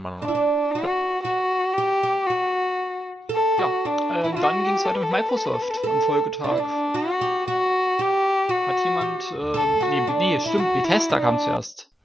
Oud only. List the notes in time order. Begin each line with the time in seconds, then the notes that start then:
0.22 D4
0.28 E4
0.35 D4
0.75 F#4
1.25 F#4
1.78 G4
2.03 G4
2.30 F#4
3.29 A4
3.58 F#4
3.85 D4
4.24 E4
4.37 F#4
5.84 A4
6.44 D4
6.58 D4
6.94 F#4
7.21 G4
7.48 F#4
7.99 G4
8.49 F#4
9.01 G4
9.54 A4
9.80 F#4
10.07 D4
10.46 E4
10.58 F#4
11.10 D4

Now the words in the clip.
Meinung nach. Ja, ähm, dann ging es weiter mit Microsoft am Folgetag. Hat jemand, ähm, nee, nee, stimmt, Bethesda kam zuerst.